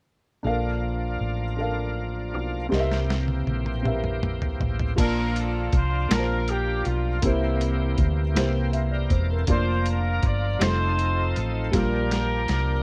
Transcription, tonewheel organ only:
0.44 2.67 F3 soft
0.44 2.67 A#3 soft
0.44 2.67 D4 soft
0.44 2.67 F4 medium
2.72 2.78 D3 soft
2.72 4.94 A#3 soft
2.72 4.94 C4 soft
2.72 4.94 G4 medium
2.79 4.97 E3 soft
4.97 7.19 F3 medium
4.97 7.19 A#3 soft
4.97 7.19 D4 soft
4.97 5.04 G#4 soft
5.04 7.23 F4 medium
7.23 9.45 E3 medium
7.23 9.45 A#3 soft
7.23 9.45 C4 soft
7.23 8.70 G4 medium
8.92 9.11 G4 soft
8.92 9.10 A#4 medium
9.12 9.30 A#4 soft
9.12 9.29 D5 medium
9.30 9.66 A4 soft
9.30 9.66 C5 soft
9.47 10.60 F3 soft
9.47 10.61 A#3 soft
9.47 10.61 D4 soft
9.47 10.61 A#4 medium
10.59 11.71 F3 medium
10.59 11.73 C4 medium
10.59 11.74 D#4 medium
10.59 11.73 A4 medium
11.72 12.82 F3 medium
11.72 12.82 A#3 soft
11.72 12.82 D4 soft
11.72 12.82 G4 medium

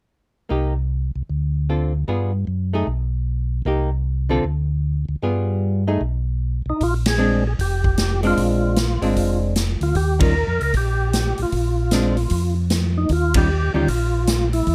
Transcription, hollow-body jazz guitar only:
0.49 0.73 A#3 soft
0.49 0.73 D#4 soft
0.49 0.74 G4 soft
1.69 1.92 D3 soft
1.69 1.92 C4 soft
1.69 1.92 F4 soft
1.69 1.92 A4 soft
2.08 2.31 G3 soft
2.08 2.31 B3 soft
2.08 2.31 F4 soft
2.08 2.31 G#4 soft
2.73 2.86 A3 medium
2.73 2.86 D#4 soft
2.73 2.87 G#4 medium
3.66 3.89 A#3 medium
3.66 3.89 D#4 soft
3.66 3.90 G4 medium
4.29 4.43 D3 medium
4.29 4.43 C4 medium
4.29 4.44 F4 medium
4.29 4.43 A4 medium
5.23 5.83 G3 soft
5.23 5.83 B3 soft
5.23 5.83 F4 soft
5.23 5.83 G#4 medium
5.87 6.01 A3 soft
5.87 6.01 D#4 medium
5.87 6.01 G#4 medium
7.18 7.42 G#3 medium
7.18 7.42 C4 medium
7.18 7.43 D4 medium
8.23 8.74 G#3 medium
8.23 8.75 C4 medium
8.23 8.75 D4 medium
9.02 9.53 G#3 medium
9.02 9.53 C4 medium
9.02 9.54 D4 medium
10.19 10.33 D#3 soft
10.19 10.33 G3 medium
10.19 10.33 C#4 medium
10.19 10.33 F4 medium
11.92 12.15 G#3 medium
11.92 12.15 C4 medium
11.92 12.16 D4 medium
13.35 13.48 D#3 medium
13.35 13.48 G3 soft
13.35 13.48 C#4 medium
13.35 13.48 F4 medium
13.74 13.87 D#3 medium
13.74 13.87 G3 soft
13.74 13.87 C#4 medium
13.74 13.88 F4 medium

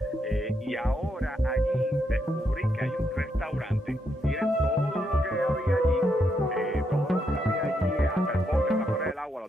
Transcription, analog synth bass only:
0.13 0.25 E3 medium
0.31 0.39 A1 medium
0.49 0.61 A2 medium
0.67 0.75 C3 medium
0.85 0.93 A1 loud
1.03 1.07 E2 medium
1.21 1.25 A1 medium
1.39 1.46 C2 medium
1.56 1.64 A1 medium
1.74 1.82 C3 medium
1.92 2.00 D2 medium
2.09 2.18 A1 medium
2.27 2.40 E3 medium
2.45 2.53 A1 medium
2.63 2.75 A2 medium
2.81 2.89 C3 medium
2.99 3.07 A1 loud
3.17 3.22 E2 medium
3.34 3.39 A1 medium
3.52 3.61 C2 medium
3.70 3.78 A1 medium
3.88 3.96 C3 medium
4.06 4.14 D2 medium
4.24 4.32 D2 medium
4.41 4.54 A3 medium
4.59 4.68 D2 medium
4.77 4.90 D3 medium
4.95 5.03 F#3 medium
5.13 5.21 D2 medium
5.31 5.36 A2 medium
5.49 5.54 D2 medium
5.67 5.75 F#2 medium
5.84 5.93 D2 loud
6.02 6.11 F#3 medium
6.20 6.28 F#2 medium
6.38 6.46 D2 medium
6.56 6.68 A3 medium
6.74 6.82 D2 medium
6.92 7.04 D3 medium
7.10 7.18 F#3 medium
7.28 7.36 D2 loud
7.46 7.50 A2 medium
7.63 7.68 D2 medium
7.81 7.89 F#2 medium
7.99 8.07 D2 medium
8.16 8.25 F#3 medium
8.34 8.43 F#2 medium
8.52 8.60 D2 medium
8.70 8.83 A3 medium
8.88 8.93 A2 medium
9.06 9.12 F#2 medium

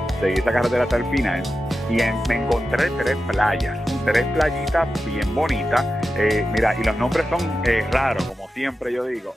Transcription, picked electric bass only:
0.09 0.32 F#1 medium
0.50 0.85 F#1 medium
0.91 1.14 B1 medium
1.18 1.41 C#2 medium
1.45 1.68 C#2 medium
1.72 1.95 F#1 medium
1.99 2.22 B1 medium
2.25 2.48 C#2 medium
2.65 3.00 C#2 medium
3.06 3.29 F2 medium
3.34 3.57 G#1 medium
3.60 3.83 G#1 medium
3.87 4.10 F1 medium
4.14 4.37 B1 medium
4.41 4.64 C#2 loud
4.82 5.16 C#2 medium
5.22 5.45 F2 medium
5.49 5.72 G#1 medium
5.77 6.00 G#1 medium
6.04 6.27 F1 medium
6.31 6.54 A1 medium
6.58 6.81 B1 medium
6.98 7.33 B1 medium
7.39 7.62 F#2 medium
7.66 7.89 F#1 medium
7.93 8.16 F#1 medium
8.19 8.29 E1 medium

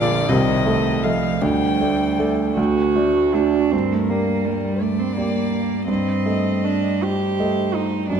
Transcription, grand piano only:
0.00 0.32 A#1 medium
0.00 0.32 A#2 medium
0.00 0.32 A#3 soft
0.00 0.31 F4 medium
0.00 0.31 D5 medium
0.29 0.65 C2 medium
0.29 0.65 C3 medium
0.66 1.00 A3 soft
0.66 1.00 A4 soft
0.66 1.01 D#5 medium
1.04 1.38 A3 soft
1.04 1.38 A4 soft
1.04 1.39 D#5 soft
1.42 1.79 D2 medium
1.42 1.79 D3 medium
1.80 2.15 A3 soft
1.80 2.15 A4 soft
1.80 2.15 D5 soft
2.19 2.53 A3 soft
2.19 2.54 A4 soft
2.19 2.54 D5 soft
2.57 2.94 D2 medium
2.57 2.94 D3 soft
2.96 3.31 A3 soft
2.96 3.31 F#4 soft
2.96 3.31 D5 soft
3.34 3.69 A3 soft
3.34 3.69 F#4 soft
3.34 3.69 D5 soft
3.72 4.08 G2 soft
4.10 5.13 A#3 soft
4.10 5.13 G4 soft
4.10 5.13 D5 soft
5.17 5.84 A#3 soft
5.17 5.85 G4 soft
5.17 5.85 D5 soft
5.88 6.24 G2 soft
6.26 7.35 A3 soft
6.26 7.35 A4 soft
6.26 7.35 D#5 soft
7.39 8.06 A3 soft
7.39 8.06 A4 soft
7.39 8.06 D#5 soft
8.10 8.19 F#2 soft

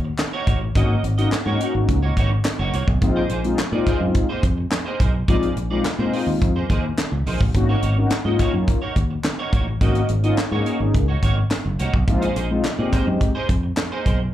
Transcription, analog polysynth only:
0.75 0.96 A#3 medium
0.75 0.96 C#4 medium
0.75 0.96 D#4 medium
0.75 0.96 F#4 loud
1.17 1.31 A#3 medium
1.17 1.31 C#4 medium
1.17 1.31 D#4 medium
1.17 1.32 F#4 loud
1.45 2.00 A#3 medium
1.45 2.00 C#4 medium
1.45 2.00 D#4 medium
1.45 2.00 F#4 medium
3.02 3.22 G#3 medium
3.02 3.22 C4 medium
3.02 3.22 D#4 medium
3.02 3.22 F4 medium
3.44 3.58 G#3 medium
3.44 3.58 C4 medium
3.44 3.58 D#4 medium
3.44 3.58 F4 loud
3.73 4.27 G#3 medium
3.73 4.27 C4 medium
3.73 4.27 D#4 medium
3.73 4.27 F4 medium
5.28 5.49 G#3 medium
5.28 5.49 C4 medium
5.28 5.49 D#4 medium
5.28 5.49 F4 loud
5.70 5.84 G#3 medium
5.70 5.84 C4 medium
5.70 5.84 D#4 medium
5.70 5.84 F4 medium
5.99 6.53 G#3 medium
5.99 6.53 C4 medium
5.99 6.53 D#4 medium
5.99 6.53 F4 medium
7.55 7.75 A#3 medium
7.55 7.75 C#4 medium
7.55 7.75 D#4 medium
7.55 7.75 F#4 loud
7.97 8.11 A#3 medium
7.97 8.11 C#4 medium
7.97 8.11 D#4 medium
7.97 8.11 F#4 medium
8.25 8.79 A#3 medium
8.25 8.80 C#4 medium
8.25 8.80 D#4 medium
8.25 8.80 F4 medium
9.81 10.01 A#3 medium
9.81 10.01 C#4 medium
9.81 10.01 D#4 medium
9.81 10.02 F#4 loud
10.23 10.37 A#3 medium
10.23 10.37 C#4 medium
10.23 10.37 D#4 medium
10.23 10.37 F4 loud
10.51 11.05 A#3 medium
10.51 11.06 C#4 medium
10.51 11.06 D#4 medium
10.51 11.06 G#4 medium
12.07 12.28 G#3 medium
12.07 12.28 C4 medium
12.07 12.28 D#4 medium
12.07 12.28 F4 loud
12.50 12.64 G#3 medium
12.50 12.64 C4 medium
12.50 12.64 D#4 medium
12.50 12.64 F4 medium
12.78 13.32 G#3 medium
12.78 13.32 C4 medium
12.78 13.33 D#4 medium
12.78 13.33 G4 medium

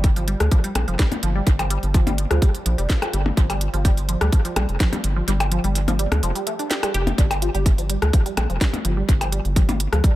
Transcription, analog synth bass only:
0.00 0.35 G1 medium
0.40 0.49 D2 loud
0.75 0.85 A#1 loud
0.88 0.96 F1 medium
1.23 1.41 G1 medium
1.47 1.78 G1 loud
1.83 2.26 G1 medium
2.31 2.39 D2 medium
2.66 2.75 A#1 loud
2.78 2.87 F1 medium
3.13 3.31 G1 medium
3.37 3.68 G1 loud
3.74 4.16 G1 medium
4.21 4.30 D2 medium
4.56 4.66 A#1 loud
4.69 4.77 F1 medium
5.04 5.22 G1 medium
5.28 5.59 G1 loud
5.64 6.06 G1 medium
6.12 6.20 D2 loud
6.23 6.32 F1 loud
6.94 7.12 F1 loud
7.18 7.49 G1 loud
7.54 7.97 G1 medium
8.02 8.10 D2 loud
8.37 8.46 A#1 loud
8.50 8.58 F1 medium
8.85 9.03 G1 medium
9.09 9.40 G1 loud
9.45 9.87 G1 medium
9.92 10.01 D2 loud

